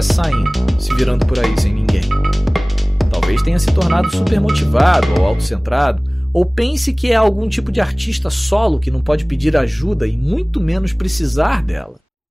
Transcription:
0.00 0.44 G1 loud
0.10 kick loud
0.10 closed hi-hat medium
0.24 closed hi-hat medium
0.32 claves medium
0.46 claves medium
0.54 0.76 B1 medium
0.54 closed hi-hat medium
0.68 kick medium
0.68 closed hi-hat soft
0.76 1.43 G1 medium
0.90 closed hi-hat soft
0.90 claves medium
0.99 closed hi-hat medium
1.22 kick loud
1.35 closed hi-hat medium
1.44 1.88 G1 loud
1.44 cross-stick loud
1.44 closed hi-hat medium
1.58 kick loud
1.89 2.46 G1 loud
1.89 kick loud
1.89 closed hi-hat medium
2.02 closed hi-hat medium
2.11 claves medium
2.24 claves medium
2.33 closed hi-hat medium
2.47 kick medium
2.56 3.67 G1 loud
2.56 cross-stick loud
2.70 closed hi-hat soft
2.78 closed hi-hat medium
3.01 kick loud
3.14 closed hi-hat medium
3.23 cross-stick loud
3.23 closed hi-hat medium
3.36 claves medium
3.67 4.02 D2 loud
3.67 kick loud
3.67 closed hi-hat medium
3.81 closed hi-hat medium
3.90 claves medium
4.04 claves medium
4.13 4.34 F#2 medium
4.13 closed hi-hat medium
4.27 kick medium
4.27 closed hi-hat soft
4.35 5.04 D2 loud
4.49 closed hi-hat soft
4.49 claves medium
4.58 closed hi-hat medium
4.80 kick loud
4.94 closed hi-hat medium
4.94 claves soft
5.02 5.23 C2 medium
5.02 cross-stick loud
5.02 closed hi-hat medium
5.16 kick loud
5.25 5.46 A1 medium
5.47 9.04 C2 medium
9.05 11.74 A1 medium

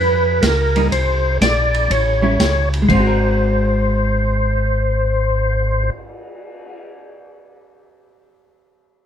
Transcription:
0.00 0.41 F2 medium
0.00 0.44 B4 medium
0.42 0.90 C#2 medium
0.42 0.88 A#4 medium
0.42 kick soft
0.42 snare medium
0.42 hi-hat pedal soft
0.42 ride medium
0.76 0.90 G3 medium
0.76 0.91 A#3 medium
0.76 0.91 D#4 medium
0.76 ride soft
0.91 1.39 C2 medium
0.91 1.37 C5 medium
0.91 kick soft
0.91 ride medium
1.41 1.88 A#1 medium
1.41 1.92 D5 medium
1.41 kick soft
1.41 snare medium
1.41 hi-hat pedal medium
1.41 ride medium
1.74 ride soft
1.90 2.38 A1 medium
1.90 2.69 C#5 medium
1.90 kick soft
1.90 ride medium
2.22 2.37 G3 medium
2.22 2.37 C#4 medium
2.22 2.38 E4 medium
2.39 2.87 C#2 medium
2.39 kick soft
2.39 snare medium
2.39 hi-hat pedal medium
2.39 ride medium
2.74 ride soft
2.82 5.88 G#3 medium
2.89 5.90 G#1 medium
2.89 5.98 C4 soft
2.89 5.90 C5 medium
2.89 kick medium
2.89 crash soft
3.00 6.06 F#4 medium
3.07 6.13 A#4 medium
3.22 cymbal swell soft

